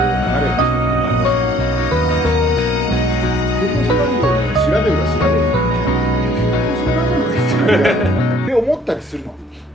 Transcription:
Already playing: picked electric bass B1, clean electric guitar B2 F#3 A#3 D#4, tine electric piano A#3 C#4 D#4 F#4, string machine D#5 F#5 A#5 D#6, synth keys F#5
0.26 picked electric bass A#1, clean electric guitar B2 F#3 A#3 D#4
0.44 clean electric guitar F#3 A#3 D#4
0.57 picked electric bass B1, clean electric guitar B2 F#3 A#3 D#4, tine electric piano B3 C#4 D#4, synth keys D#5, string machine A#5
0.62 tine electric piano F#4
1.11 picked electric bass A#1
1.25 clean electric guitar F#3 A#3 D#4, synth keys C#5
1.58 picked electric bass B1, clean electric guitar B2 F#3 A#3 D#4
1.76 clean electric guitar F#3 A#3 D#4
1.91 picked electric bass D#2, synth keys B4
2.09 clean electric guitar F#3 A#3 D#4
2.24 picked electric bass D#2, clean electric guitar B2 F#3 A#3 D#4, synth keys A#4
2.57 picked electric bass B1, clean electric guitar B2 F#3 A#3 D#4
2.88 picked electric bass B1, clean electric guitar B2 F#3 G#3, tine electric piano G#3 B3 D#4, string machine G#4
2.92 clean electric guitar D#4, tine electric piano F#4
3.08 clean electric guitar F#3 G#3 D#4
3.22 clean electric guitar B2 F#3 G#3 D#4
3.75 picked electric bass A#1
3.88 clean electric guitar B2 F#3 G#3 D#4, synth keys B4
4.21 picked electric bass B1, clean electric guitar B2 F#3 G#3 D#4, synth keys C#5
4.39 clean electric guitar F#3 G#3 D#4
4.55 picked electric bass C#2, synth keys D#5
4.72 clean electric guitar F#3 G#3 D#4
4.87 picked electric bass D#2, clean electric guitar B2 F#3 G#3 D#4
5.20 picked electric bass D#2, clean electric guitar B2 F#3 G#3 D#4, tine electric piano G#3 B3 D#4 F#4, synth keys C#5
5.52 picked electric bass A#1, clean electric guitar B2 F#3 G#3 D#4, synth keys B4
5.71 clean electric guitar F#3 G#3 D#4
5.85 picked electric bass B1, clean electric guitar B2 F#3 G#3 D#4, tine electric piano G#3 C#4 D#4, string machine G#4
5.90 tine electric piano F#4
6.38 picked electric bass A#1
6.52 clean electric guitar B2 F#3 G#3 D#4
6.85 picked electric bass B1, clean electric guitar B2 F#3 G#3 D#4
7.03 clean electric guitar F#3 G#3 D#4
7.36 picked electric bass B2, clean electric guitar F#3 G#3 D#4
7.50 clean electric guitar B2 F#3 G#3 D#4, picked electric bass B2, tine electric piano G#3 C#4 D#4 F#4
7.70 picked electric bass G#2
7.85 clean electric guitar B2 F#3 G#3 D#4, muted picked electric bass stroke
8.03 picked electric bass F#2
8.17 clean electric guitar B2 F#3 G#3 D#4, picked electric bass B2
8.35 clean electric guitar F#3 G#3 D#4

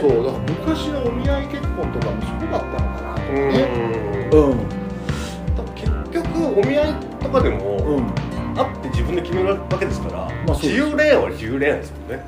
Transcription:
Already playing: analog polysynth F3 C4 E4 G4, ambient pad F3 E5 G5 C6
0.09 slap bass A1, tenor saxophone C4, snare, closed hi-hat
0.29 closed hi-hat
0.48 snare, closed hi-hat
0.67 slap bass D2, closed hi-hat
0.85 analog polysynth C3 G3 A#3 D4, ambient pad G4 D5 A#5, closed hi-hat
1.06 slap bass A#1, closed hi-hat
1.25 slap bass A#1, tenor saxophone D4, kick, closed hi-hat
1.44 closed hi-hat
1.63 tenor saxophone F4, kick, closed hi-hat
1.83 slap bass A#1, closed hi-hat
2.02 snare, closed hi-hat
2.21 slap bass A#1, closed hi-hat
2.40 slap bass G2, tenor saxophone F4, closed hi-hat
2.60 closed hi-hat
2.77 slap bass C2, analog polysynth C3 F3 D4 A#4, ambient pad F3 C6, kick, closed hi-hat
2.98 closed hi-hat
3.17 slap bass G2, tenor saxophone D4, snare, closed hi-hat
3.36 closed hi-hat
3.55 tenor saxophone C4, snare, closed hi-hat
3.75 slap bass C2, closed hi-hat
3.94 tenor saxophone B3, closed hi-hat
4.13 slap bass A#2, closed hi-hat
4.31 analog polysynth B2 F3 G3 D4, ambient pad G5 B5, kick, closed hi-hat
4.52 slap bass G1, closed hi-hat
4.71 closed hi-hat
4.90 muted slap bass stroke, closed hi-hat
5.09 slap bass D2, snare, closed hi-hat
5.28 closed hi-hat
5.47 kick, closed hi-hat
5.67 closed hi-hat
5.85 slap bass D2, analog polysynth F3 C4 E4 G4, ambient pad E5 C6, kick, closed hi-hat
6.06 closed hi-hat
6.25 slap bass A1, snare, closed hi-hat
6.44 closed hi-hat
6.63 snare, closed hi-hat
6.83 slap bass D2, closed hi-hat
7.00 analog polysynth C3 G3 A#3 D4, ambient pad G4 D5 A#5, closed hi-hat
7.21 slap bass A#1, closed hi-hat
7.40 slap bass A#1, kick, closed hi-hat
7.60 closed hi-hat
7.79 kick, closed hi-hat
7.98 slap bass A#1, closed hi-hat
8.17 snare, closed hi-hat
8.36 slap bass A#1, closed hi-hat
8.56 slap bass G2, closed hi-hat
8.75 closed hi-hat
8.93 slap bass C2, analog polysynth C3 F3 A#3 D4, ambient pad F3, kick, closed hi-hat
9.14 closed hi-hat
9.32 slap bass G2, snare, closed hi-hat
9.52 closed hi-hat
9.71 snare, closed hi-hat
9.90 slap bass C2, closed hi-hat
10.10 closed hi-hat
10.29 slap bass A#2, closed hi-hat
10.47 analog polysynth B2 F3 G3 D4, ambient pad G5 B5, kick, closed hi-hat

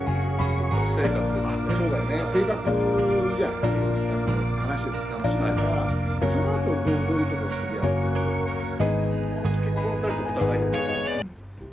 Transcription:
Already playing: felt piano C#4 F#4 G#4 A#4 F5 F#5, tonewheel organ F#4 G#4 C#5 C#6
0.06 picked electric bass F#1, clean electric guitar F#3 C#4 F#4 G#4, felt piano G#5
0.39 picked electric bass F1, clean electric guitar F#3 C#4 F#4 G#4, felt piano B5
0.71 picked electric bass G#1, clean electric guitar F#3 C#4 F#4 G#4, felt piano A#5
1.03 picked electric bass A#1, clean electric guitar A#2 D3 F3 A#3 D4 A#4, felt piano A#2 A#3 D4 F4 D5, tonewheel organ A#4 D5 F5 D6
1.36 clean electric guitar F3 A#3 D4 A#4
1.69 picked electric bass A#1, clean electric guitar A#2 D3 F3 A#3 D4 A#4
2.01 clean electric guitar F3 A#3 D4 A#4
2.33 clean electric guitar F3 A#3 D4 A#4
2.66 picked electric bass A#1, clean electric guitar F3 A#3 D4 A#4, felt piano A#3 D4 F4 D5
2.98 clean electric guitar A#2 D3 F3 A#3 D4 A#4
3.30 clean electric guitar F3 A#3 D4 A#4
3.63 picked electric bass A#1, clean electric guitar A#2 D3 F3 A#3 D4 A#4, felt piano A#2 A#3 D4 F4 D5
3.95 clean electric guitar F3 A#3 D4 A#4
4.27 picked electric bass A#1, clean electric guitar A#2 D3 F3 A#3 D4 A#4
4.59 clean electric guitar F3 A#3 D4 A#4
4.92 clean electric guitar F3 A#3 D4 A#4
5.24 picked electric bass A#1, clean electric guitar F3 A#3 D4 A#4, felt piano A#3 D4 F4 D5
5.56 picked electric bass G#1, clean electric guitar A#2 D3 F3 A#3 D4 A#4
5.88 picked electric bass F1, clean electric guitar F3 A#3 D4 A#4
6.21 picked electric bass F#1, clean electric guitar F#2 C#3 F#3 A#3 C#4 A#4, felt piano A#3 C#4 F#4 C#5, tonewheel organ C#5 F#5 C#6
6.53 clean electric guitar F#3 A#3 C#4 A#4
6.86 picked electric bass F#1, clean electric guitar F#2 C#3 F#3 A#3 C#4 A#4
7.18 clean electric guitar F#3 A#3 C#4 A#4
7.50 clean electric guitar F#3 A#3 C#4 A#4
7.82 picked electric bass F#1, clean electric guitar F#3 A#3 C#4 A#4, felt piano A#3 C#4 F#4 C#5
8.15 clean electric guitar F#2 C#3 F#3 A#3 C#4 A#4
8.47 clean electric guitar F#3 A#3 C#4 A#4
8.79 picked electric bass G#1, clean electric guitar G#2 D#3 G#3 B3 D#4 G#4, felt piano G#2 B3 D#4 G#4 D#5, tonewheel organ D#4 B4 G#5
9.11 clean electric guitar G#3 B3 D#4 G#4
9.44 picked electric bass G#1, clean electric guitar G#2 D#3 G#3 B3 D#4 G#4
9.76 clean electric guitar G#3 B3 D#4 G#4, felt piano B5
10.08 clean electric guitar G#3 B3 D#4 G#4, felt piano A#5
10.25 felt piano G#5
10.40 picked electric bass G#1, clean electric guitar G#3 B3 D#4 G#4, felt piano B3 D#4 G#4 B4 F#5
10.72 clean electric guitar G#2 D#3 G#3 B3 D#4 G#4, lead electric guitar C#5, felt piano F5
10.89 felt piano D#5
11.05 clean electric guitar G#3 B3 D#4 G#4, felt piano C#5, lead electric guitar D5

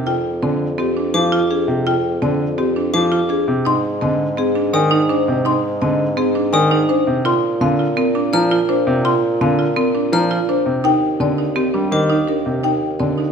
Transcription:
Already playing: grand piano C3
0.06 bassoon F2, marimba F4 G5
0.43 grand piano D3, marimba C4 D5
0.78 marimba C4 G4
0.97 marimba D4
1.14 grand piano F3, marimba C5 F5, xylophone D6
1.32 marimba F4
1.51 marimba D4 G#4
1.68 grand piano C3
1.87 marimba F4 G5
2.22 grand piano D3, marimba C4 D5
2.58 marimba C4 G4
2.76 marimba D4
2.93 grand piano F3, marimba C5 F5, xylophone D6
3.12 marimba F4
3.29 marimba D4 G#4
3.48 grand piano C3
3.65 bassoon G#2, marimba D#4 C6
4.01 grand piano D3, marimba C4 D#5
4.38 marimba C4 G#4
4.55 marimba D4
4.73 grand piano D#3, marimba D5 G#5, xylophone D#6
4.91 marimba D#4
5.09 marimba D4 C5
5.28 grand piano C3
5.45 marimba D#4 C6
5.81 grand piano D3, marimba C4 D#5
6.17 marimba C4 G#4
6.35 marimba D4
6.53 grand piano D#3, marimba D5 G#5, xylophone D#6
6.71 marimba D#4
6.89 marimba D4 C5
7.07 grand piano C3
7.25 bassoon A#2, marimba F4 C6
7.61 grand piano D3, marimba C4 F5
7.79 marimba F4
7.97 marimba C4 A#4
8.15 marimba D4
8.33 grand piano F3, marimba D5 A#5, xylophone F6
8.51 marimba F4
8.69 marimba D4 C5
8.87 grand piano C3
9.05 marimba F4 C6
9.41 grand piano D3, marimba C4 F5
9.59 marimba F4
9.77 marimba C4 A#4
9.95 marimba D4
10.12 grand piano F3, marimba D5 A#5, xylophone F6
10.31 marimba F4
10.49 marimba D4 C5
10.66 grand piano C3
10.84 bassoon D#2, marimba D#4 G5
11.20 grand piano D3, marimba C4 D5
11.38 marimba D#4
11.56 marimba C4 G4
11.74 grand piano G3, marimba D4
11.92 grand piano D#3, marimba C5 D#5, xylophone D6
12.10 marimba D#4
12.28 marimba D4 A#4
12.46 grand piano C3
12.63 marimba D#4 G5
12.99 grand piano D3, marimba C4 D5
13.18 marimba D#4

